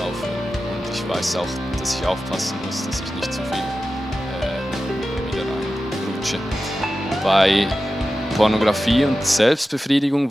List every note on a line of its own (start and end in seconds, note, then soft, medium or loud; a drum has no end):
0.00 0.19 A#1 medium
0.00 0.24 A#2 medium
0.00 0.24 D3 medium
0.00 0.23 F3 medium
0.00 0.21 G3 medium
0.00 0.25 A#3 medium
0.00 1.42 A#3 medium
0.00 0.25 D4 medium
0.00 1.42 D4 medium
0.00 1.42 F4 medium
0.00 0.25 A#4 medium
0.00 0.23 C5 medium
0.00 1.42 D5 medium
0.23 0.49 A#1 medium
0.23 0.50 A#2 medium
0.23 0.39 F3 medium
0.23 0.50 G3 medium
0.23 0.40 A#3 medium
0.23 1.99 D5 medium
0.23 ride medium
0.27 0.39 D4 medium
0.27 0.38 A#4 medium
0.39 0.71 F3 soft
0.39 0.70 A#3 soft
0.39 0.69 D4 soft
0.39 0.68 A#4 medium
0.53 0.79 A#1 medium
0.53 0.81 A#2 medium
0.53 0.81 G#3 medium
0.53 kick loud
0.53 ride medium
0.69 0.82 F3 soft
0.69 0.84 A#3 soft
0.69 0.85 D4 soft
0.69 0.84 A#4 medium
0.82 1.08 A#1 medium
0.82 1.10 A#2 medium
0.82 1.14 F3 medium
0.82 1.10 G#3 medium
0.82 1.14 A#3 medium
0.82 1.14 D4 medium
0.82 ride medium
0.87 1.15 A#4 medium
1.12 1.38 F2 medium
1.12 1.43 A#2 medium
1.12 1.44 D3 loud
1.12 1.42 F3 medium
1.12 1.40 G3 medium
1.12 1.43 A#3 loud
1.12 1.44 D4 medium
1.12 1.45 A#4 loud
1.12 snare loud
1.12 ride medium
1.12 tambourine medium
1.42 1.69 C2 medium
1.42 1.70 C3 medium
1.42 1.72 G3 medium
1.42 3.80 G3 medium
1.42 3.80 C4 medium
1.42 1.73 C4 medium
1.42 3.80 E4 medium
1.42 1.73 E4 medium
1.42 1.74 G4 medium
1.42 3.81 C5 medium
1.42 ride medium
1.73 1.99 C2 medium
1.73 2.03 C3 medium
1.73 2.01 G3 medium
1.73 2.03 C4 loud
1.73 2.04 E4 medium
1.73 2.04 G4 medium
1.73 kick loud
1.73 ride medium
2.01 2.29 C2 medium
2.01 2.29 C3 medium
2.01 2.18 G3 medium
2.01 2.19 C4 medium
2.01 2.19 E4 medium
2.01 kick medium
2.01 ride medium
2.06 2.17 G4 medium
2.18 2.34 C4 soft
2.18 2.34 E4 medium
2.18 2.33 G4 medium
2.32 2.58 G2 medium
2.32 2.63 C3 medium
2.32 2.61 G3 loud
2.32 2.60 A3 loud
2.32 2.62 C4 medium
2.32 2.64 E4 loud
2.32 2.64 G4 medium
2.32 snare loud
2.32 ride loud
2.32 tambourine loud
2.61 2.89 G2 medium
2.61 2.89 C3 medium
2.61 2.78 G3 medium
2.61 2.90 A3 medium
2.61 2.79 C4 medium
2.61 2.77 E4 medium
2.61 ride medium
2.66 2.76 G4 medium
2.77 3.09 C4 medium
2.77 3.08 E4 medium
2.77 3.06 G4 medium
2.92 3.19 E2 loud
2.92 3.20 C3 medium
2.92 3.20 A#3 loud
2.92 kick loud
2.92 ride loud
3.07 3.22 C4 soft
3.07 3.23 E4 soft
3.07 3.23 G4 soft
3.22 3.48 C2 medium
3.22 3.50 C3 medium
3.22 3.51 G3 medium
3.22 3.50 A#3 medium
3.22 3.52 C4 medium
3.22 3.52 E4 medium
3.22 3.53 G4 medium
3.22 3.37 C5 medium
3.22 ride medium
3.38 3.53 D5 medium
3.52 3.78 C2 medium
3.52 3.67 C3 medium
3.52 3.68 G3 medium
3.52 3.80 A3 medium
3.52 3.68 C4 medium
3.52 3.68 E4 medium
3.52 3.66 G4 medium
3.52 4.40 G5 loud
3.52 snare loud
3.52 ride medium
3.52 tambourine loud
3.67 3.82 C4 soft
3.67 3.83 G4 medium
3.67 snare soft
3.82 4.08 C2 medium
3.82 4.09 C3 medium
3.82 4.10 G3 medium
3.82 4.10 A3 medium
3.82 6.49 C4 medium
3.82 4.11 C4 medium
3.82 6.49 E4 medium
3.82 4.12 E4 medium
3.82 6.49 G4 medium
3.82 4.12 G4 medium
3.82 6.49 C5 medium
3.82 ride medium
4.11 4.38 C2 loud
4.11 4.42 C3 medium
4.11 4.39 G3 medium
4.11 4.40 C4 medium
4.11 4.41 E4 medium
4.11 4.42 G4 medium
4.11 kick loud
4.11 ride medium
4.40 4.68 C2 medium
4.40 4.69 C3 medium
4.40 4.56 G3 medium
4.40 4.57 C4 medium
4.40 4.57 E4 medium
4.40 4.55 G4 medium
4.40 4.57 D5 medium
4.40 kick medium
4.40 ride medium
4.56 4.71 C4 medium
4.56 4.71 E4 soft
4.56 4.71 G4 medium
4.56 4.87 C5 medium
4.71 4.97 C2 medium
4.71 5.02 C3 medium
4.71 4.99 G3 medium
4.71 4.99 A3 medium
4.71 5.01 C4 medium
4.71 5.02 E4 medium
4.71 5.03 G4 medium
4.71 snare loud
4.71 ride medium
4.71 tambourine loud
4.89 5.03 G4 medium
5.01 5.27 C2 medium
5.01 5.29 C3 medium
5.01 5.17 G3 medium
5.01 5.29 A3 medium
5.01 5.17 C4 medium
5.01 5.15 E4 medium
5.01 5.14 G4 medium
5.01 5.32 A#4 medium
5.01 ride medium
5.15 5.48 C4 soft
5.15 5.46 E4 medium
5.15 5.45 G4 medium
5.15 kick medium
5.32 5.58 C2 medium
5.32 5.59 C3 medium
5.32 5.59 A#3 medium
5.32 6.48 G4 loud
5.32 kick medium
5.32 ride medium
5.46 5.60 C4 soft
5.46 5.61 E4 soft
5.46 5.62 G4 soft
5.60 5.88 C2 medium
5.60 5.89 C3 medium
5.60 5.90 G3 medium
5.60 5.89 A#3 medium
5.60 5.90 C4 medium
5.60 5.91 E4 medium
5.60 ride medium
5.90 6.18 G2 medium
5.90 6.21 C3 medium
5.90 6.19 G3 medium
5.90 6.19 A3 loud
5.90 6.20 C4 medium
5.90 6.21 E4 medium
5.90 6.22 G4 medium
5.90 snare loud
5.90 ride medium
5.90 tambourine medium
6.20 6.47 A1 medium
6.20 6.49 C3 medium
6.20 6.50 G3 medium
6.20 6.49 A3 medium
6.20 6.51 C4 medium
6.20 6.52 E4 medium
6.20 6.52 G4 medium
6.20 ride medium
6.50 6.79 G1 loud
6.50 6.81 G2 loud
6.50 6.81 D3 medium
6.50 6.79 G3 medium
6.50 6.80 B3 loud
6.50 8.88 B3 medium
6.50 6.81 D4 loud
6.50 8.89 D4 medium
6.50 6.82 G4 loud
6.50 8.89 G4 medium
6.50 8.88 D5 medium
6.50 kick loud
6.50 crash loud
6.50 crash medium
6.67 snare soft
6.80 7.08 G1 loud
6.80 7.10 G2 medium
6.80 7.10 D3 medium
6.80 7.10 G3 medium
6.80 7.11 B3 medium
6.80 7.11 D4 medium
6.80 7.09 E4 medium
6.80 7.11 G4 medium
6.80 7.11 A5 loud
6.80 crash medium
7.10 7.38 G1 medium
7.10 7.41 G2 medium
7.10 7.41 D3 medium
7.10 7.38 G3 medium
7.10 7.40 B3 medium
7.10 7.41 D4 medium
7.10 7.68 D4 medium
7.10 7.42 G4 medium
7.10 7.73 G5 loud
7.10 snare loud
7.10 crash medium
7.40 7.67 D2 medium
7.40 7.68 G2 loud
7.40 7.69 D3 loud
7.40 7.55 G3 medium
7.40 7.56 B3 medium
7.40 7.55 D4 medium
7.40 7.54 G4 medium
7.40 crash medium
7.55 7.98 G3 soft
7.55 8.00 B3 soft
7.55 8.01 D4 medium
7.55 8.00 G4 medium
7.69 7.98 G1 medium
7.69 7.98 G2 medium
7.69 7.99 D3 medium
7.69 8.00 G3 medium
7.69 8.00 B3 medium
7.69 8.57 B3 medium
7.69 8.01 D4 loud
7.69 8.01 G4 medium
7.69 8.63 E5 loud
7.69 kick medium
7.69 crash medium
7.99 8.28 C2 medium
7.99 8.29 G2 loud
7.99 8.29 D3 loud
7.99 8.15 G3 medium
7.99 8.16 B3 medium
7.99 8.15 D4 medium
7.99 8.14 G4 medium
7.99 kick loud
7.99 crash medium
8.15 8.30 G3 soft
8.15 8.31 B3 soft
8.15 8.31 D4 soft
8.15 8.30 G4 medium
8.30 8.57 C2 medium
8.30 8.60 G2 medium
8.30 8.61 D3 medium
8.30 8.58 G3 medium
8.30 8.59 B3 medium
8.30 8.61 D4 medium
8.30 8.62 G4 medium
8.30 snare loud
8.30 crash medium
8.59 8.87 F2 medium
8.59 8.88 G2 medium
8.59 8.89 D3 medium
8.59 8.75 G3 medium
8.59 9.41 G3 medium
8.59 8.90 B3 loud
8.59 8.91 D4 loud
8.59 8.74 G4 medium
8.59 9.41 D5 medium
8.59 crash medium
8.76 8.89 G3 soft
8.76 8.90 B3 soft
8.76 8.90 D4 soft
8.76 8.90 G4 medium
8.90 9.18 G1 loud
8.90 9.20 G2 medium
8.90 9.20 D3 medium
8.90 9.19 G3 medium
8.90 9.20 B3 medium
8.90 9.41 B3 medium
8.90 9.20 D4 medium
8.90 9.41 D4 medium
8.90 9.41 G4 medium
8.90 9.21 G4 medium
8.90 9.41 D5 medium
8.90 kick loud
8.90 crash medium
9.19 9.41 G1 medium
9.19 9.41 G2 medium
9.19 9.41 D3 loud
9.19 9.41 G3 medium
9.19 9.41 B3 medium
9.19 9.41 D4 medium
9.19 crash medium
9.23 9.41 G4 medium